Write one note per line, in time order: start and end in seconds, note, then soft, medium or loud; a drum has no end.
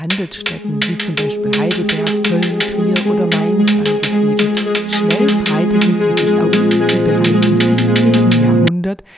0.10 8.68 G#3 medium
0.10 8.68 F4 medium
0.10 8.68 G#4 medium
0.10 8.68 C5 medium
0.10 5.78 G5 medium
0.10 closed hi-hat medium
0.46 closed hi-hat medium
0.82 closed hi-hat medium
1.00 closed hi-hat soft
1.17 closed hi-hat medium
1.53 closed hi-hat medium
1.71 closed hi-hat soft
1.89 closed hi-hat medium
2.07 closed hi-hat soft
2.24 closed hi-hat medium
2.43 closed hi-hat soft
2.60 closed hi-hat medium
2.96 closed hi-hat medium
3.32 closed hi-hat medium
3.68 closed hi-hat medium
3.86 closed hi-hat soft
4.03 closed hi-hat medium
4.39 closed hi-hat medium
4.57 closed hi-hat soft
4.75 closed hi-hat medium
4.93 closed hi-hat soft
5.10 closed hi-hat medium
5.28 closed hi-hat soft
5.46 closed hi-hat medium
5.81 8.68 A#3 medium
5.81 closed hi-hat medium
6.17 closed hi-hat medium
6.53 closed hi-hat medium
6.71 closed hi-hat soft
6.89 closed hi-hat medium
7.24 closed hi-hat medium
7.42 closed hi-hat soft
7.60 closed hi-hat medium
7.78 closed hi-hat soft
7.96 closed hi-hat medium
8.14 closed hi-hat soft
8.31 closed hi-hat medium